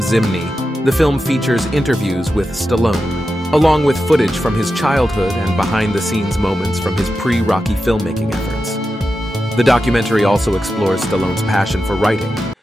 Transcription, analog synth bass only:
0.08 0.22 C3 loud
0.24 0.53 C2 medium
0.58 0.87 C3 loud
0.92 1.21 C2 medium
1.26 1.40 C3 loud
1.42 1.57 C3 medium
1.59 1.88 C2 medium
1.93 2.07 C3 loud
2.10 2.24 C3 medium
2.27 2.55 F1 loud
2.60 2.75 F2 medium
2.77 2.92 F2 loud
2.94 3.23 F1 medium
3.28 3.56 F2 loud
3.61 3.90 F1 medium
3.95 4.10 F2 loud
4.12 4.26 F2 medium
4.29 4.58 F1 medium
4.63 4.77 F2 loud
4.79 4.94 F2 medium
4.96 5.25 F1 loud
5.30 5.44 F2 medium
5.47 5.61 F2 loud
5.63 5.92 F1 medium
5.97 6.26 F2 loud
6.31 6.45 F1 loud
6.65 6.79 F2 loud
6.82 6.96 F2 medium
6.99 7.13 F1 medium
7.32 7.47 F2 loud
7.49 7.64 F2 loud
7.66 7.95 A1 loud
8.00 8.14 A2 medium
8.16 8.31 A2 loud
8.33 8.62 A1 medium
8.67 8.96 A2 loud
9.01 9.30 A1 medium
9.35 9.49 A2 loud
9.51 9.66 A2 medium
9.68 9.97 A1 medium
10.02 10.16 A2 loud
10.19 10.33 A2 medium
10.36 10.64 A1 loud
10.69 10.84 A2 medium
10.86 11.01 A2 loud
11.03 11.32 A1 medium
11.37 11.66 A2 loud
11.70 11.99 A1 medium
12.04 12.19 A2 loud
12.21 12.35 A2 medium
12.38 12.53 A1 medium

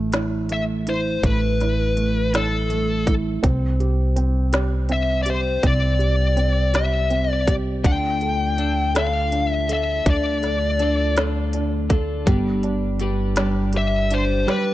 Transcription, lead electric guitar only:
0.52 0.62 E5 medium
0.89 1.25 C5 medium
1.26 2.31 B4 medium
2.36 3.13 A4 medium
4.92 5.19 E5 medium
5.23 5.28 D5 medium
5.30 5.66 C5 medium
5.67 6.75 D5 medium
6.75 7.32 E5 medium
7.32 7.54 D5 medium
7.86 8.92 G5 medium
8.98 9.50 F5 medium
9.50 9.73 E5 medium
9.73 10.09 E5 medium
10.10 11.15 D5 medium
13.77 14.14 E5 loud
14.14 14.50 C5 medium
14.50 14.74 B4 medium

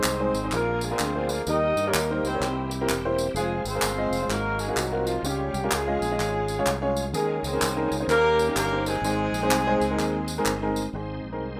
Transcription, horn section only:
0.00 0.52 C4 medium
0.00 0.49 D#4 medium
0.00 0.48 G#4 medium
0.00 0.52 C5 medium
0.53 0.82 A#3 medium
0.53 1.44 D4 medium
0.53 0.90 F4 medium
0.53 0.82 A#4 loud
0.83 0.90 G#3 medium
0.83 0.90 G#4 medium
0.91 1.29 C4 medium
0.91 1.43 F4 medium
0.91 1.43 G#4 medium
0.91 1.29 C5 loud
1.30 1.47 A#3 medium
1.30 1.47 A#4 loud
1.49 1.86 D#4 loud
1.49 1.86 G4 medium
1.49 1.86 A#4 medium
1.49 1.86 D#5 loud
1.87 2.25 A#3 medium
1.87 2.38 D#4 medium
1.87 2.25 G4 medium
1.87 2.25 A#4 loud
2.26 2.69 C4 medium
2.26 3.15 E4 medium
2.26 3.16 G4 medium
2.26 2.69 C5 loud
3.36 3.63 G#3 medium
3.36 3.67 C4 medium
3.36 3.66 F4 medium
3.36 3.63 G#4 loud
3.67 4.31 C4 loud
3.67 4.28 F4 medium
3.67 4.27 G#4 medium
3.67 4.31 C5 loud
4.30 4.60 A#3 medium
4.30 5.21 D#4 medium
4.30 4.76 F#4 medium
4.30 4.60 A#4 loud
4.60 4.77 G#3 medium
4.60 4.77 G#4 loud
4.77 5.07 F#3 medium
4.77 5.07 F#4 medium
5.06 5.23 F3 medium
5.06 5.23 F4 medium
5.24 5.72 G3 loud
5.24 5.72 C#4 medium
5.24 5.72 G4 loud
5.73 6.97 G#3 medium
5.73 6.93 C#4 medium
5.73 6.93 F4 medium
5.73 6.97 G#4 medium
7.14 7.42 G#3 medium
7.14 8.05 C#4 medium
7.14 7.42 G#4 medium
7.45 7.92 C4 loud
7.45 8.06 G#4 medium
7.45 7.92 C5 loud
8.10 8.53 A#3 loud
8.10 9.00 C#4 medium
8.10 9.01 G4 medium
8.10 8.53 A#4 loud
8.57 8.84 A#3 loud
8.57 8.84 A#4 loud
8.86 10.76 G#3 loud
8.86 10.72 C4 medium
8.86 10.72 D#4 medium
8.86 10.76 G#4 loud

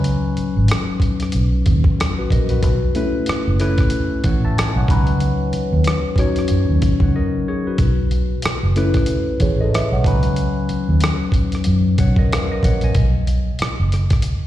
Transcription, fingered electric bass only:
0.00 0.16 C#2 medium
0.38 muted fingered electric bass stroke soft
0.57 0.67 G#1 medium
1.35 1.61 B1 medium
1.67 1.82 D#2 medium
2.31 2.63 A#1 medium
2.63 3.17 B1 medium
3.28 muted fingered electric bass stroke soft
3.47 3.74 F#1 medium
4.25 4.51 A1 medium
4.76 4.87 B1 medium
4.89 5.31 C#2 medium
5.54 muted fingered electric bass stroke soft
5.73 5.83 D#2 medium
6.51 6.66 F#2 medium
6.69 6.80 D#2 medium
7.01 7.12 C#2 medium
7.79 8.33 B1 medium
8.45 muted fingered electric bass stroke soft
8.63 8.90 F#1 medium
9.41 9.68 A1 medium
9.92 10.05 B1 medium
10.05 10.48 C#2 medium
10.70 muted fingered electric bass stroke soft
10.89 11.00 D#2 medium
11.67 11.93 F#2 medium
11.99 12.14 B1 medium
12.63 12.90 A#1 medium
12.96 13.49 B1 loud
13.60 muted fingered electric bass stroke soft
13.80 14.06 F#1 medium

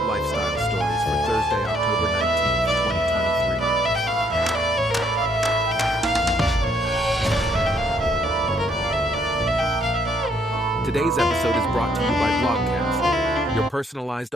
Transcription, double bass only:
0.09 0.37 D2 medium
0.56 0.84 A1 medium
1.03 1.31 D2 loud
1.49 1.77 A1 medium
1.96 2.24 E2 loud
2.41 2.70 B1 medium
2.88 3.17 E2 loud
3.35 3.64 B1 medium
3.83 4.11 A1 medium
4.29 4.57 E2 medium
4.75 5.03 A1 medium
5.22 5.50 A1 medium
5.69 5.96 A#1 medium
6.15 6.42 F2 medium
6.61 6.89 A#1 loud
7.06 7.34 A1 medium
7.52 7.80 G1 medium
7.98 8.26 D2 medium
8.45 8.73 G1 loud
8.91 9.18 D2 medium
9.36 9.64 A#1 loud
9.82 10.10 A#1 medium
10.28 10.55 A1 medium
10.74 11.01 B1 medium
11.19 11.46 E2 loud
11.65 11.92 B1 loud
12.10 12.37 E2 loud
12.56 12.83 B1 loud
13.02 13.29 D2 loud
13.47 13.70 A1 loud

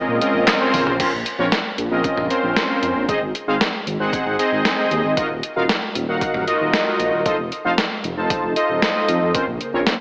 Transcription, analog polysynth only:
0.00 0.18 C4 medium
0.00 0.18 C#4 medium
0.00 0.18 F4 medium
0.00 0.18 A#4 medium
0.00 0.18 D#5 medium
0.22 0.58 C4 medium
0.22 0.58 C#4 medium
0.22 0.58 F4 medium
0.22 0.58 A#4 medium
0.22 0.58 D#5 medium
0.61 0.97 C4 medium
0.61 0.97 C#4 medium
0.61 0.97 F4 medium
0.61 0.97 A#4 medium
0.61 0.97 C5 medium
1.00 1.11 C4 medium
1.00 1.11 C#4 medium
1.00 1.11 F4 medium
1.00 1.11 A#4 medium
1.00 1.11 C5 loud
1.39 1.46 C4 loud
1.39 1.46 C#4 medium
1.39 1.46 F4 medium
1.39 1.46 A#4 medium
1.39 1.46 C#5 loud
1.91 2.27 C4 medium
1.91 2.27 C#4 medium
1.91 2.27 F4 medium
1.91 2.27 A#4 medium
1.91 2.27 D#5 medium
2.30 2.66 C4 medium
2.30 2.66 C#4 medium
2.30 2.66 F4 medium
2.30 2.66 A#4 medium
2.30 2.66 C5 medium
2.69 3.05 C4 medium
2.69 3.05 C#4 medium
2.69 3.05 F4 medium
2.69 3.05 A#4 medium
2.69 3.05 C5 medium
3.08 3.19 C4 medium
3.08 3.19 D#4 medium
3.08 3.19 G#4 medium
3.08 3.19 C5 medium
3.08 3.19 D#5 loud
3.48 3.54 C4 loud
3.48 3.54 D#4 medium
3.48 3.54 G#4 medium
3.48 3.54 C5 medium
3.48 3.54 F5 loud
4.00 4.36 C4 medium
4.00 4.36 D#4 medium
4.00 4.36 G#4 medium
4.00 4.36 C5 medium
4.00 4.36 F#5 medium
4.39 4.75 C4 medium
4.39 4.75 D#4 medium
4.39 4.75 G#4 medium
4.39 4.75 C5 medium
4.39 4.75 D#5 medium
4.78 5.14 C4 medium
4.78 5.14 D#4 medium
4.78 5.14 G#4 medium
4.78 5.14 C5 medium
4.78 5.14 D#5 medium
5.17 5.28 D#4 medium
5.17 5.28 F4 medium
5.17 5.28 F#4 medium
5.17 5.28 A#4 medium
5.17 5.28 D#5 loud
5.56 5.63 D#4 loud
5.56 5.63 F4 medium
5.56 5.63 F#4 medium
5.56 5.63 A#4 medium
5.56 5.63 F5 loud
6.08 6.44 D#4 medium
6.08 6.44 F#4 medium
6.08 6.45 A#4 medium
6.08 6.45 F5 medium
6.08 6.45 F#5 medium
6.47 6.84 D#4 medium
6.47 6.84 F4 medium
6.47 6.84 F#4 medium
6.47 6.84 A#4 medium
6.47 6.84 D#5 loud
6.87 7.23 D#4 medium
6.87 7.23 F4 medium
6.87 7.23 F#4 medium
6.87 7.23 A#4 medium
6.87 7.23 D#5 medium
7.26 7.36 D#4 medium
7.26 7.36 F4 medium
7.26 7.36 A4 medium
7.26 7.36 C5 medium
7.26 7.37 D#5 loud
7.65 7.72 D#4 loud
7.65 7.72 F4 medium
7.65 7.72 A4 medium
7.65 7.72 C5 medium
7.65 7.72 F5 loud
8.17 8.53 D#4 medium
8.17 8.53 F4 medium
8.17 8.53 A4 medium
8.17 8.53 C5 medium
8.17 8.53 A5 medium
8.56 8.92 D#4 medium
8.56 8.92 F4 medium
8.56 8.92 A4 medium
8.56 8.92 C5 medium
8.56 8.92 D#5 loud
8.95 9.31 D#4 medium
8.95 9.31 F4 medium
8.95 9.31 A4 medium
8.95 9.31 C5 medium
8.95 9.31 D#5 medium
9.35 9.45 C4 medium
9.35 9.45 C#4 medium
9.35 9.45 F4 medium
9.35 9.45 A#4 medium
9.35 9.45 C5 loud
9.74 9.80 C4 loud
9.74 9.80 C#4 medium
9.74 9.80 F4 medium
9.74 9.80 A#4 medium
9.74 9.80 C#5 loud

